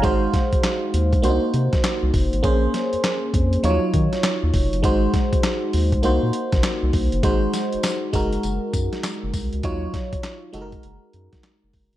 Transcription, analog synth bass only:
X:1
M:4/4
L:1/16
Q:"Swing 16ths" 1/4=100
K:Abmix
V:1 name="Analog synth bass" clef=bass
A,,,2 z E,, z2 E,,2 C,, z C, z2 C,, G,,, A,,, | B,,,2 z F,, z2 F,,2 E,, z E, z2 E,, F,,, G,,, | A,,,2 z E,, z2 E,,2 C,, B,, z B,,, z C,, C,, G,,, | A,,,2 z G,,, z2 G,,,2 G,,, z G,, z2 G,,, C,, D,, |
E,,2 z G,,, z2 G,,,2 G,,, z G,, z2 G,,, G,,, F,,, |]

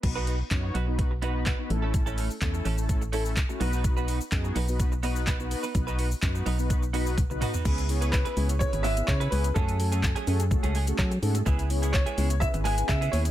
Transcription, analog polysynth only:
X:1
M:4/4
L:1/16
Q:1/4=126
K:Bmix
V:1 name="Analog polysynth"
[B,DFB]3 z [B,DFc]2 z [B,DFB]2 z [B,DFB]2 z [B,DFB] [A,CEA]2- | [A,CEA]3 z [A,CEA]2 z [A,CEA]2 z [A,CEA]2 z [A,CEF] [B,DFB]2- | [B,DFB]3 z [B,DFG]2 z [B,DFB]2 z [B,DFB]2 z [B,DFB]2 z | [B,DFB]3 z [B,DFB]2 z [B,DFB]2 z [B,DFB]2 z [B,DFB]2 z |
[B,CEGB] z [B,CEGc]3 z [B,CEGc] z [B,CEGB]2 z [B,CEGB]2 z [B,CEGB] z | [A,CFGA] z [A,CFAg]3 z [A,CFGA] z [A,CFGA]2 z [A,CFGA]2 z [A,CFGA] z | [B,CEGB] z [B,CEGc]3 z [B,CEGc] z [B,CEGB]2 z [B,CEGB]2 z [B,CEGc] z |]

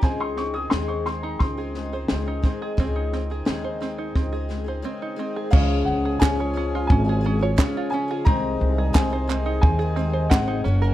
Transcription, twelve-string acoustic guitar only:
X:1
M:4/4
L:1/16
Q:1/4=88
K:Abmix
V:1 name="Twelve-string acoustic guitar"
[D,A,CEA]3 [CEA] [D,A,CEA]2 [A,CEA]3 [CEA] [A,CEA] [CEA] [D,A,CEA]2 [A,CEA]2 | [D,A,CEA]3 [CEA] [D,A,CEA]2 [A,CEA]3 [CEA] [A,CEA] [CEA] [D,A,CEA]2 [A,CEA]2 | [D,A,DA]4 [D,A,DFA] [DFA] [A,DFA]3 [DFA] [A,DFA] [DFA] [D,A,DFA]2 [A,DFA] [DFA] | [C,E,A,CEA]4 [C,E,A,CEA] [A,CEA] [A,CEA]3 [A,CEA] [A,CEA]2 [C,E,A,CEA]2 [G,DGB] [DGB] |]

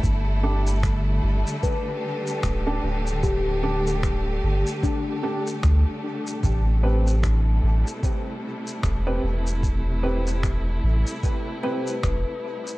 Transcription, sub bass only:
X:1
M:4/4
L:1/8
Q:"Swing 16ths" 1/4=75
K:Am
V:1 name="Sub bass" clef=bass
G,,,3 G,,, z2 D,,, D,,,- | D,,,3 G,,, z2 D,, z | A,,,3 A,,, z2 E,,, E,,,- | E,,,3 A,,, z2 E,,, z |]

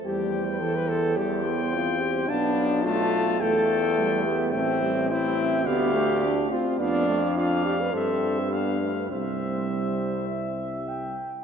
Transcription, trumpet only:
X:1
M:4/4
L:1/8
Q:1/4=106
K:C
V:1 name="Trumpet"
g4 g4 | a2 a2 g4 | g2 g2 f3 z | f2 f2 e2 f2 |
e6- e z |]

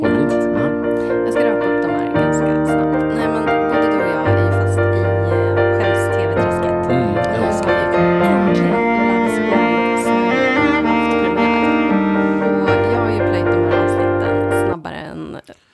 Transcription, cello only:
X:1
M:4/4
L:1/8
Q:1/4=114
K:Bb
V:1 name="Cello"
z8 | z8 | z8 | z6 F, G, |
F, B,2 A, B,2 B, C | D B,2 B,2 G,2 z | z8 |]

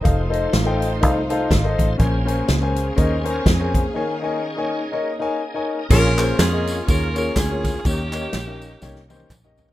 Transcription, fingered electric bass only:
X:1
M:4/4
L:1/8
Q:"Swing" 1/4=123
K:Bbdor
V:1 name="Fingered electric bass" clef=bass
F,,,2 =A,,,2 C,,2 _A,,, =A,,, | B,,,2 D,,2 E,,2 F,,2 | z8 | B,,,2 F,,2 E,,2 =D,,2 |
E,,2 B,,,2 C,,2 B,,,2 |]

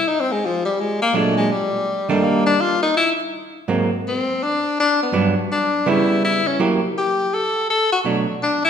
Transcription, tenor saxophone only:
X:1
M:4/4
L:1/8
Q:"Swing" 1/4=165
K:Bphr
V:1 name="Tenor saxophone"
(3_E C _A, =F, G, A, _B, =A, _A, | G,3 A, _B, D =F _E | E z4 z C2 | D2 D B, z2 D2 |
E2 E ^C z2 G2 | A2 A F z2 D E |]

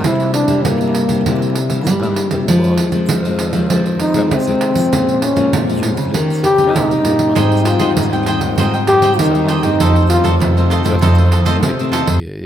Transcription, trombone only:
X:1
M:4/4
L:1/8
Q:1/4=98
K:Fphr
V:1 name="Trombone"
=E =D B,3 z3 | z4 z E C2- | C D z3 =G E2- | E F z3 =G E2- |
E F z6 |]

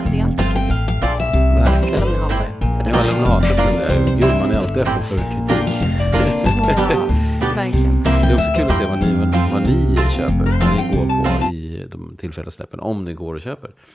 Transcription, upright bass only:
X:1
M:4/4
L:1/8
Q:"Swing" 1/4=188
K:F
V:1 name="Upright bass" clef=bass
F,,,2 G,,,2 A,,,2 B,,,2 | C,,4 G,,,4 | B,,,4 F,,,4 | C,,4 G,,,4 |
B,,,4 F,,,4 | G,,,4 D,,4 | C,,2 C,,2 D,,2 E,,2 | F,,4 C,,4 |
F,,,4 C,,4 |]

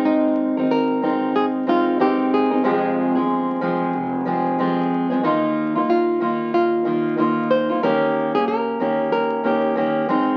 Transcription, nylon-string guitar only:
X:1
M:4/4
L:1/16
Q:"Swing 16ths" 1/4=93
K:Ebmix
V:1 name="Nylon-string guitar"
E4 B4 A2 F2 G2 A2 | A12- A2 z2 | E4 F4 F6 c2 | B3 A B4 B4 z4 |]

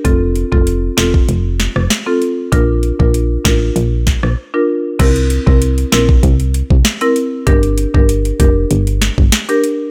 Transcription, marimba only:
X:1
M:4/4
L:1/16
Q:1/4=97
K:Cmix
V:1 name="Marimba"
[CFA] z2 [CFA]3 [CFA]2 z4 z [CFA] z2 | [DFB] z2 [DFB]3 [DFB]2 z4 z [DFB] z2 | [CEB] z2 [CEB]3 [CEB]2 z4 z [CEB] z2 | [DGB] z2 [DGB]3 [DGB]2 z4 z [DGB] z2 |]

